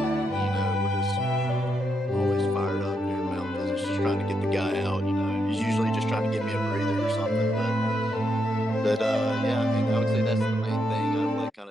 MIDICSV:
0, 0, Header, 1, 5, 480
1, 0, Start_track
1, 0, Key_signature, 1, "major"
1, 0, Tempo, 594059
1, 252, Time_signature, 6, 3, 24, 8
1, 1695, Tempo, 579151
1, 4095, Tempo, 571429
1, 9565, End_track
2, 0, Start_track
2, 0, Title_t, "Violin"
2, 0, Program_c, 0, 40
2, 27, Note_on_c, 0, 78, 70
2, 255, Note_off_c, 0, 78, 0
2, 260, Note_on_c, 0, 79, 71
2, 325, Note_on_c, 0, 78, 56
2, 337, Note_off_c, 0, 79, 0
2, 379, Note_on_c, 0, 79, 79
2, 391, Note_off_c, 0, 78, 0
2, 1462, Note_off_c, 0, 79, 0
2, 1700, Note_on_c, 0, 74, 36
2, 1956, Note_on_c, 0, 71, 36
2, 1968, Note_off_c, 0, 74, 0
2, 2199, Note_on_c, 0, 74, 36
2, 2212, Note_off_c, 0, 71, 0
2, 2429, Note_off_c, 0, 74, 0
2, 2442, Note_on_c, 0, 74, 39
2, 2674, Note_on_c, 0, 72, 38
2, 2687, Note_off_c, 0, 74, 0
2, 2926, Note_on_c, 0, 74, 39
2, 2938, Note_off_c, 0, 72, 0
2, 3150, Note_off_c, 0, 74, 0
2, 3161, Note_on_c, 0, 74, 39
2, 3401, Note_on_c, 0, 71, 38
2, 3414, Note_off_c, 0, 74, 0
2, 3631, Note_on_c, 0, 74, 41
2, 3643, Note_off_c, 0, 71, 0
2, 3858, Note_on_c, 0, 71, 43
2, 3871, Note_off_c, 0, 74, 0
2, 4094, Note_off_c, 0, 71, 0
2, 4099, Note_on_c, 0, 74, 43
2, 4341, Note_on_c, 0, 71, 40
2, 4353, Note_off_c, 0, 74, 0
2, 4574, Note_off_c, 0, 71, 0
2, 4579, Note_on_c, 0, 76, 41
2, 4818, Note_on_c, 0, 72, 43
2, 4831, Note_off_c, 0, 76, 0
2, 5062, Note_on_c, 0, 76, 42
2, 5074, Note_off_c, 0, 72, 0
2, 5298, Note_off_c, 0, 76, 0
2, 5303, Note_on_c, 0, 76, 47
2, 5532, Note_on_c, 0, 74, 46
2, 5545, Note_off_c, 0, 76, 0
2, 5780, Note_on_c, 0, 76, 43
2, 5793, Note_off_c, 0, 74, 0
2, 5994, Note_off_c, 0, 76, 0
2, 6000, Note_on_c, 0, 76, 46
2, 6265, Note_on_c, 0, 72, 47
2, 6277, Note_off_c, 0, 76, 0
2, 6477, Note_on_c, 0, 76, 49
2, 6490, Note_off_c, 0, 72, 0
2, 6719, Note_on_c, 0, 72, 49
2, 6731, Note_off_c, 0, 76, 0
2, 6964, Note_off_c, 0, 72, 0
2, 6969, Note_on_c, 0, 76, 44
2, 7201, Note_on_c, 0, 72, 47
2, 7213, Note_off_c, 0, 76, 0
2, 7445, Note_off_c, 0, 72, 0
2, 7450, Note_on_c, 0, 72, 56
2, 8853, Note_off_c, 0, 72, 0
2, 8898, Note_on_c, 0, 74, 51
2, 9565, Note_off_c, 0, 74, 0
2, 9565, End_track
3, 0, Start_track
3, 0, Title_t, "Violin"
3, 0, Program_c, 1, 40
3, 0, Note_on_c, 1, 64, 73
3, 225, Note_off_c, 1, 64, 0
3, 250, Note_on_c, 1, 71, 58
3, 909, Note_off_c, 1, 71, 0
3, 965, Note_on_c, 1, 76, 68
3, 1209, Note_on_c, 1, 74, 56
3, 1221, Note_off_c, 1, 76, 0
3, 1454, Note_on_c, 1, 72, 57
3, 1466, Note_off_c, 1, 74, 0
3, 1683, Note_off_c, 1, 72, 0
3, 1688, Note_on_c, 1, 67, 64
3, 2170, Note_on_c, 1, 71, 61
3, 2183, Note_off_c, 1, 67, 0
3, 2292, Note_off_c, 1, 71, 0
3, 2297, Note_on_c, 1, 67, 52
3, 2412, Note_on_c, 1, 69, 61
3, 2424, Note_off_c, 1, 67, 0
3, 2775, Note_off_c, 1, 69, 0
3, 2788, Note_on_c, 1, 71, 55
3, 2894, Note_on_c, 1, 72, 63
3, 2907, Note_off_c, 1, 71, 0
3, 3137, Note_on_c, 1, 71, 67
3, 3149, Note_off_c, 1, 72, 0
3, 3261, Note_on_c, 1, 67, 58
3, 3273, Note_off_c, 1, 71, 0
3, 3381, Note_on_c, 1, 69, 59
3, 3394, Note_off_c, 1, 67, 0
3, 3629, Note_on_c, 1, 67, 62
3, 3641, Note_off_c, 1, 69, 0
3, 3731, Note_off_c, 1, 67, 0
3, 3736, Note_on_c, 1, 66, 55
3, 3784, Note_off_c, 1, 66, 0
3, 3856, Note_on_c, 1, 67, 61
3, 3922, Note_off_c, 1, 67, 0
3, 4095, Note_on_c, 1, 62, 60
3, 4567, Note_off_c, 1, 62, 0
3, 4572, Note_on_c, 1, 69, 72
3, 5051, Note_on_c, 1, 72, 69
3, 5064, Note_off_c, 1, 69, 0
3, 5288, Note_on_c, 1, 71, 71
3, 5301, Note_off_c, 1, 72, 0
3, 5771, Note_on_c, 1, 74, 72
3, 5784, Note_off_c, 1, 71, 0
3, 6000, Note_on_c, 1, 72, 74
3, 6013, Note_off_c, 1, 74, 0
3, 6235, Note_off_c, 1, 72, 0
3, 6240, Note_on_c, 1, 71, 73
3, 6726, Note_on_c, 1, 69, 76
3, 6738, Note_off_c, 1, 71, 0
3, 7212, Note_off_c, 1, 69, 0
3, 7218, Note_on_c, 1, 72, 75
3, 7446, Note_off_c, 1, 72, 0
3, 7451, Note_on_c, 1, 76, 85
3, 7582, Note_on_c, 1, 74, 73
3, 7594, Note_off_c, 1, 76, 0
3, 7698, Note_off_c, 1, 74, 0
3, 7703, Note_on_c, 1, 71, 76
3, 7821, Note_on_c, 1, 72, 67
3, 7834, Note_off_c, 1, 71, 0
3, 7927, Note_off_c, 1, 72, 0
3, 7933, Note_on_c, 1, 74, 76
3, 8168, Note_off_c, 1, 74, 0
3, 8175, Note_on_c, 1, 72, 78
3, 8636, Note_off_c, 1, 72, 0
3, 8641, Note_on_c, 1, 71, 71
3, 8708, Note_off_c, 1, 71, 0
3, 8873, Note_on_c, 1, 69, 80
3, 9565, Note_off_c, 1, 69, 0
3, 9565, End_track
4, 0, Start_track
4, 0, Title_t, "Viola"
4, 0, Program_c, 2, 41
4, 0, Note_on_c, 2, 74, 70
4, 240, Note_off_c, 2, 74, 0
4, 251, Note_on_c, 2, 71, 61
4, 1313, Note_off_c, 2, 71, 0
4, 1706, Note_on_c, 2, 62, 41
4, 1934, Note_on_c, 2, 59, 37
4, 1947, Note_off_c, 2, 62, 0
4, 2171, Note_on_c, 2, 62, 37
4, 2184, Note_off_c, 2, 59, 0
4, 2409, Note_off_c, 2, 62, 0
4, 2414, Note_on_c, 2, 62, 38
4, 2653, Note_on_c, 2, 60, 37
4, 2666, Note_off_c, 2, 62, 0
4, 2898, Note_on_c, 2, 62, 39
4, 2910, Note_off_c, 2, 60, 0
4, 3130, Note_off_c, 2, 62, 0
4, 3135, Note_on_c, 2, 62, 40
4, 3378, Note_on_c, 2, 59, 40
4, 3391, Note_off_c, 2, 62, 0
4, 3618, Note_on_c, 2, 62, 41
4, 3630, Note_off_c, 2, 59, 0
4, 3863, Note_on_c, 2, 59, 41
4, 3875, Note_off_c, 2, 62, 0
4, 4095, Note_off_c, 2, 59, 0
4, 4100, Note_on_c, 2, 62, 38
4, 4342, Note_on_c, 2, 59, 40
4, 4354, Note_off_c, 2, 62, 0
4, 4574, Note_off_c, 2, 59, 0
4, 4579, Note_on_c, 2, 57, 46
4, 4820, Note_on_c, 2, 60, 42
4, 4832, Note_off_c, 2, 57, 0
4, 5054, Note_on_c, 2, 57, 47
4, 5066, Note_off_c, 2, 60, 0
4, 5293, Note_off_c, 2, 57, 0
4, 5298, Note_on_c, 2, 64, 43
4, 5539, Note_on_c, 2, 62, 45
4, 5552, Note_off_c, 2, 64, 0
4, 5777, Note_on_c, 2, 64, 47
4, 5789, Note_off_c, 2, 62, 0
4, 6009, Note_off_c, 2, 64, 0
4, 6014, Note_on_c, 2, 57, 49
4, 6253, Note_on_c, 2, 60, 44
4, 6266, Note_off_c, 2, 57, 0
4, 6494, Note_on_c, 2, 57, 46
4, 6506, Note_off_c, 2, 60, 0
4, 6733, Note_on_c, 2, 60, 46
4, 6745, Note_off_c, 2, 57, 0
4, 6968, Note_off_c, 2, 60, 0
4, 6973, Note_on_c, 2, 57, 44
4, 7215, Note_on_c, 2, 60, 47
4, 7227, Note_off_c, 2, 57, 0
4, 7451, Note_off_c, 2, 60, 0
4, 7456, Note_on_c, 2, 60, 50
4, 8175, Note_on_c, 2, 57, 53
4, 8188, Note_off_c, 2, 60, 0
4, 8882, Note_off_c, 2, 57, 0
4, 8887, Note_on_c, 2, 60, 54
4, 8954, Note_off_c, 2, 60, 0
4, 9118, Note_on_c, 2, 62, 53
4, 9351, Note_on_c, 2, 60, 58
4, 9364, Note_off_c, 2, 62, 0
4, 9565, Note_off_c, 2, 60, 0
4, 9565, End_track
5, 0, Start_track
5, 0, Title_t, "Cello"
5, 0, Program_c, 3, 42
5, 0, Note_on_c, 3, 38, 72
5, 249, Note_off_c, 3, 38, 0
5, 254, Note_on_c, 3, 43, 67
5, 959, Note_off_c, 3, 43, 0
5, 975, Note_on_c, 3, 47, 64
5, 1681, Note_off_c, 3, 47, 0
5, 1700, Note_on_c, 3, 43, 51
5, 2335, Note_off_c, 3, 43, 0
5, 2423, Note_on_c, 3, 42, 50
5, 3054, Note_off_c, 3, 42, 0
5, 3139, Note_on_c, 3, 43, 53
5, 3771, Note_off_c, 3, 43, 0
5, 3853, Note_on_c, 3, 43, 54
5, 4491, Note_off_c, 3, 43, 0
5, 4572, Note_on_c, 3, 45, 56
5, 5210, Note_off_c, 3, 45, 0
5, 5294, Note_on_c, 3, 44, 59
5, 5932, Note_off_c, 3, 44, 0
5, 6014, Note_on_c, 3, 45, 62
5, 6651, Note_off_c, 3, 45, 0
5, 6734, Note_on_c, 3, 45, 61
5, 7372, Note_off_c, 3, 45, 0
5, 7458, Note_on_c, 3, 45, 64
5, 9565, Note_off_c, 3, 45, 0
5, 9565, End_track
0, 0, End_of_file